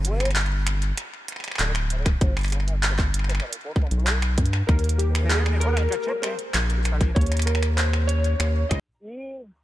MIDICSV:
0, 0, Header, 1, 4, 480
1, 0, Start_track
1, 0, Tempo, 618557
1, 1718, Time_signature, 4, 2, 24, 8
1, 6826, End_track
2, 0, Start_track
2, 0, Title_t, "Synth keys"
2, 0, Program_c, 0, 88
2, 3625, Note_on_c, 0, 70, 91
2, 3867, Note_on_c, 0, 67, 80
2, 3879, Note_off_c, 0, 70, 0
2, 3975, Note_off_c, 0, 67, 0
2, 4106, Note_on_c, 0, 68, 85
2, 4347, Note_on_c, 0, 70, 100
2, 4359, Note_off_c, 0, 68, 0
2, 4827, Note_on_c, 0, 72, 89
2, 4847, Note_off_c, 0, 70, 0
2, 4935, Note_off_c, 0, 72, 0
2, 5547, Note_on_c, 0, 73, 93
2, 5786, Note_on_c, 0, 70, 79
2, 5800, Note_off_c, 0, 73, 0
2, 6026, Note_on_c, 0, 72, 87
2, 6040, Note_off_c, 0, 70, 0
2, 6266, Note_on_c, 0, 73, 100
2, 6280, Note_off_c, 0, 72, 0
2, 6721, Note_off_c, 0, 73, 0
2, 6746, Note_on_c, 0, 75, 91
2, 6826, Note_off_c, 0, 75, 0
2, 6826, End_track
3, 0, Start_track
3, 0, Title_t, "Analog synth bass"
3, 0, Program_c, 1, 38
3, 0, Note_on_c, 1, 31, 103
3, 718, Note_off_c, 1, 31, 0
3, 1237, Note_on_c, 1, 26, 91
3, 1677, Note_off_c, 1, 26, 0
3, 1717, Note_on_c, 1, 31, 98
3, 2638, Note_off_c, 1, 31, 0
3, 3037, Note_on_c, 1, 35, 80
3, 3397, Note_on_c, 1, 43, 97
3, 3409, Note_off_c, 1, 35, 0
3, 3588, Note_off_c, 1, 43, 0
3, 3637, Note_on_c, 1, 39, 100
3, 4558, Note_off_c, 1, 39, 0
3, 5078, Note_on_c, 1, 34, 89
3, 5518, Note_off_c, 1, 34, 0
3, 5558, Note_on_c, 1, 39, 99
3, 6478, Note_off_c, 1, 39, 0
3, 6518, Note_on_c, 1, 39, 90
3, 6708, Note_off_c, 1, 39, 0
3, 6759, Note_on_c, 1, 37, 94
3, 6826, Note_off_c, 1, 37, 0
3, 6826, End_track
4, 0, Start_track
4, 0, Title_t, "Drums"
4, 37, Note_on_c, 9, 42, 74
4, 114, Note_off_c, 9, 42, 0
4, 157, Note_on_c, 9, 26, 47
4, 157, Note_on_c, 9, 42, 50
4, 197, Note_off_c, 9, 26, 0
4, 197, Note_off_c, 9, 42, 0
4, 197, Note_on_c, 9, 26, 39
4, 197, Note_on_c, 9, 42, 42
4, 237, Note_off_c, 9, 26, 0
4, 237, Note_off_c, 9, 42, 0
4, 237, Note_on_c, 9, 26, 33
4, 237, Note_on_c, 9, 42, 34
4, 277, Note_off_c, 9, 26, 0
4, 277, Note_off_c, 9, 42, 0
4, 277, Note_on_c, 9, 26, 26
4, 277, Note_on_c, 9, 39, 120
4, 277, Note_on_c, 9, 42, 80
4, 317, Note_off_c, 9, 42, 0
4, 317, Note_on_c, 9, 42, 23
4, 354, Note_off_c, 9, 26, 0
4, 354, Note_off_c, 9, 39, 0
4, 357, Note_off_c, 9, 42, 0
4, 357, Note_on_c, 9, 26, 18
4, 357, Note_on_c, 9, 42, 19
4, 435, Note_off_c, 9, 26, 0
4, 435, Note_off_c, 9, 42, 0
4, 517, Note_on_c, 9, 26, 80
4, 517, Note_on_c, 9, 42, 82
4, 594, Note_off_c, 9, 26, 0
4, 594, Note_off_c, 9, 42, 0
4, 636, Note_on_c, 9, 42, 53
4, 714, Note_off_c, 9, 42, 0
4, 756, Note_on_c, 9, 26, 49
4, 756, Note_on_c, 9, 42, 82
4, 834, Note_off_c, 9, 26, 0
4, 834, Note_off_c, 9, 42, 0
4, 996, Note_on_c, 9, 26, 22
4, 996, Note_on_c, 9, 42, 79
4, 1026, Note_off_c, 9, 26, 0
4, 1026, Note_on_c, 9, 26, 25
4, 1057, Note_off_c, 9, 26, 0
4, 1057, Note_on_c, 9, 26, 29
4, 1074, Note_off_c, 9, 42, 0
4, 1087, Note_off_c, 9, 26, 0
4, 1087, Note_on_c, 9, 26, 29
4, 1117, Note_off_c, 9, 26, 0
4, 1117, Note_on_c, 9, 26, 32
4, 1117, Note_on_c, 9, 42, 54
4, 1146, Note_off_c, 9, 26, 0
4, 1146, Note_on_c, 9, 26, 35
4, 1176, Note_off_c, 9, 26, 0
4, 1176, Note_on_c, 9, 26, 40
4, 1194, Note_off_c, 9, 42, 0
4, 1207, Note_off_c, 9, 26, 0
4, 1207, Note_on_c, 9, 26, 41
4, 1236, Note_on_c, 9, 39, 123
4, 1236, Note_on_c, 9, 42, 82
4, 1284, Note_off_c, 9, 26, 0
4, 1314, Note_off_c, 9, 39, 0
4, 1314, Note_off_c, 9, 42, 0
4, 1357, Note_on_c, 9, 26, 72
4, 1357, Note_on_c, 9, 42, 36
4, 1434, Note_off_c, 9, 26, 0
4, 1434, Note_off_c, 9, 42, 0
4, 1477, Note_on_c, 9, 42, 82
4, 1554, Note_off_c, 9, 42, 0
4, 1597, Note_on_c, 9, 26, 51
4, 1597, Note_on_c, 9, 36, 101
4, 1597, Note_on_c, 9, 42, 53
4, 1675, Note_off_c, 9, 26, 0
4, 1675, Note_off_c, 9, 36, 0
4, 1675, Note_off_c, 9, 42, 0
4, 1717, Note_on_c, 9, 36, 111
4, 1717, Note_on_c, 9, 42, 78
4, 1794, Note_off_c, 9, 42, 0
4, 1795, Note_off_c, 9, 36, 0
4, 1837, Note_on_c, 9, 26, 48
4, 1837, Note_on_c, 9, 42, 16
4, 1855, Note_off_c, 9, 42, 0
4, 1855, Note_on_c, 9, 42, 19
4, 1871, Note_off_c, 9, 42, 0
4, 1871, Note_on_c, 9, 42, 20
4, 1889, Note_off_c, 9, 42, 0
4, 1889, Note_on_c, 9, 42, 24
4, 1897, Note_off_c, 9, 26, 0
4, 1897, Note_on_c, 9, 26, 40
4, 1907, Note_off_c, 9, 42, 0
4, 1907, Note_on_c, 9, 42, 27
4, 1924, Note_off_c, 9, 42, 0
4, 1924, Note_on_c, 9, 42, 29
4, 1940, Note_off_c, 9, 42, 0
4, 1940, Note_on_c, 9, 42, 30
4, 1958, Note_off_c, 9, 26, 0
4, 1958, Note_off_c, 9, 42, 0
4, 1958, Note_on_c, 9, 26, 28
4, 1958, Note_on_c, 9, 42, 71
4, 2017, Note_off_c, 9, 26, 0
4, 2017, Note_on_c, 9, 26, 24
4, 2036, Note_off_c, 9, 42, 0
4, 2078, Note_on_c, 9, 42, 49
4, 2095, Note_off_c, 9, 26, 0
4, 2155, Note_off_c, 9, 42, 0
4, 2197, Note_on_c, 9, 39, 124
4, 2197, Note_on_c, 9, 42, 76
4, 2275, Note_off_c, 9, 39, 0
4, 2275, Note_off_c, 9, 42, 0
4, 2317, Note_on_c, 9, 36, 82
4, 2317, Note_on_c, 9, 39, 62
4, 2395, Note_off_c, 9, 36, 0
4, 2395, Note_off_c, 9, 39, 0
4, 2437, Note_on_c, 9, 42, 80
4, 2478, Note_on_c, 9, 26, 27
4, 2515, Note_off_c, 9, 42, 0
4, 2517, Note_off_c, 9, 26, 0
4, 2517, Note_on_c, 9, 26, 31
4, 2557, Note_off_c, 9, 26, 0
4, 2557, Note_on_c, 9, 26, 34
4, 2557, Note_on_c, 9, 42, 52
4, 2597, Note_off_c, 9, 26, 0
4, 2597, Note_on_c, 9, 26, 39
4, 2635, Note_off_c, 9, 42, 0
4, 2637, Note_off_c, 9, 26, 0
4, 2637, Note_on_c, 9, 26, 41
4, 2714, Note_off_c, 9, 26, 0
4, 2736, Note_on_c, 9, 42, 77
4, 2814, Note_off_c, 9, 42, 0
4, 2917, Note_on_c, 9, 36, 85
4, 2995, Note_off_c, 9, 36, 0
4, 3036, Note_on_c, 9, 42, 50
4, 3114, Note_off_c, 9, 42, 0
4, 3157, Note_on_c, 9, 39, 122
4, 3157, Note_on_c, 9, 42, 75
4, 3235, Note_off_c, 9, 39, 0
4, 3235, Note_off_c, 9, 42, 0
4, 3277, Note_on_c, 9, 26, 51
4, 3277, Note_on_c, 9, 42, 35
4, 3355, Note_off_c, 9, 26, 0
4, 3355, Note_off_c, 9, 42, 0
4, 3396, Note_on_c, 9, 42, 76
4, 3397, Note_on_c, 9, 36, 85
4, 3458, Note_off_c, 9, 42, 0
4, 3458, Note_on_c, 9, 42, 52
4, 3475, Note_off_c, 9, 36, 0
4, 3517, Note_on_c, 9, 26, 50
4, 3535, Note_off_c, 9, 42, 0
4, 3595, Note_off_c, 9, 26, 0
4, 3637, Note_on_c, 9, 26, 48
4, 3637, Note_on_c, 9, 36, 106
4, 3637, Note_on_c, 9, 42, 33
4, 3715, Note_off_c, 9, 26, 0
4, 3715, Note_off_c, 9, 36, 0
4, 3715, Note_off_c, 9, 42, 0
4, 3717, Note_on_c, 9, 42, 46
4, 3757, Note_off_c, 9, 42, 0
4, 3757, Note_on_c, 9, 42, 35
4, 3797, Note_off_c, 9, 42, 0
4, 3797, Note_on_c, 9, 42, 58
4, 3874, Note_off_c, 9, 42, 0
4, 3876, Note_on_c, 9, 42, 71
4, 3953, Note_off_c, 9, 42, 0
4, 3996, Note_on_c, 9, 26, 72
4, 3996, Note_on_c, 9, 42, 49
4, 4074, Note_off_c, 9, 26, 0
4, 4074, Note_off_c, 9, 42, 0
4, 4116, Note_on_c, 9, 39, 117
4, 4116, Note_on_c, 9, 42, 75
4, 4194, Note_off_c, 9, 39, 0
4, 4194, Note_off_c, 9, 42, 0
4, 4237, Note_on_c, 9, 26, 49
4, 4314, Note_off_c, 9, 26, 0
4, 4356, Note_on_c, 9, 42, 81
4, 4434, Note_off_c, 9, 42, 0
4, 4476, Note_on_c, 9, 26, 52
4, 4476, Note_on_c, 9, 42, 48
4, 4554, Note_off_c, 9, 26, 0
4, 4554, Note_off_c, 9, 42, 0
4, 4596, Note_on_c, 9, 42, 78
4, 4674, Note_off_c, 9, 42, 0
4, 4836, Note_on_c, 9, 26, 76
4, 4836, Note_on_c, 9, 42, 72
4, 4914, Note_off_c, 9, 26, 0
4, 4914, Note_off_c, 9, 42, 0
4, 4957, Note_on_c, 9, 42, 48
4, 5034, Note_off_c, 9, 42, 0
4, 5078, Note_on_c, 9, 26, 51
4, 5078, Note_on_c, 9, 39, 120
4, 5078, Note_on_c, 9, 42, 75
4, 5155, Note_off_c, 9, 26, 0
4, 5155, Note_off_c, 9, 39, 0
4, 5155, Note_off_c, 9, 42, 0
4, 5198, Note_on_c, 9, 42, 35
4, 5275, Note_off_c, 9, 42, 0
4, 5317, Note_on_c, 9, 26, 52
4, 5317, Note_on_c, 9, 42, 78
4, 5395, Note_off_c, 9, 26, 0
4, 5395, Note_off_c, 9, 42, 0
4, 5438, Note_on_c, 9, 36, 94
4, 5438, Note_on_c, 9, 42, 51
4, 5515, Note_off_c, 9, 36, 0
4, 5515, Note_off_c, 9, 42, 0
4, 5557, Note_on_c, 9, 42, 34
4, 5558, Note_on_c, 9, 36, 104
4, 5598, Note_off_c, 9, 42, 0
4, 5598, Note_on_c, 9, 42, 41
4, 5635, Note_off_c, 9, 36, 0
4, 5638, Note_off_c, 9, 42, 0
4, 5638, Note_on_c, 9, 42, 45
4, 5678, Note_off_c, 9, 42, 0
4, 5678, Note_on_c, 9, 26, 35
4, 5678, Note_on_c, 9, 42, 55
4, 5717, Note_off_c, 9, 42, 0
4, 5717, Note_on_c, 9, 42, 58
4, 5738, Note_off_c, 9, 26, 0
4, 5738, Note_on_c, 9, 26, 44
4, 5757, Note_off_c, 9, 42, 0
4, 5757, Note_on_c, 9, 42, 62
4, 5798, Note_off_c, 9, 26, 0
4, 5798, Note_off_c, 9, 42, 0
4, 5798, Note_on_c, 9, 26, 51
4, 5798, Note_on_c, 9, 42, 68
4, 5858, Note_off_c, 9, 26, 0
4, 5858, Note_on_c, 9, 26, 57
4, 5875, Note_off_c, 9, 42, 0
4, 5917, Note_off_c, 9, 26, 0
4, 5917, Note_on_c, 9, 26, 53
4, 5917, Note_on_c, 9, 42, 50
4, 5995, Note_off_c, 9, 26, 0
4, 5995, Note_off_c, 9, 42, 0
4, 6037, Note_on_c, 9, 39, 111
4, 6037, Note_on_c, 9, 42, 73
4, 6115, Note_off_c, 9, 39, 0
4, 6115, Note_off_c, 9, 42, 0
4, 6157, Note_on_c, 9, 26, 51
4, 6235, Note_off_c, 9, 26, 0
4, 6277, Note_on_c, 9, 42, 82
4, 6355, Note_off_c, 9, 42, 0
4, 6397, Note_on_c, 9, 42, 50
4, 6475, Note_off_c, 9, 42, 0
4, 6517, Note_on_c, 9, 26, 79
4, 6517, Note_on_c, 9, 42, 73
4, 6595, Note_off_c, 9, 26, 0
4, 6595, Note_off_c, 9, 42, 0
4, 6758, Note_on_c, 9, 26, 49
4, 6758, Note_on_c, 9, 36, 83
4, 6758, Note_on_c, 9, 42, 73
4, 6826, Note_off_c, 9, 26, 0
4, 6826, Note_off_c, 9, 36, 0
4, 6826, Note_off_c, 9, 42, 0
4, 6826, End_track
0, 0, End_of_file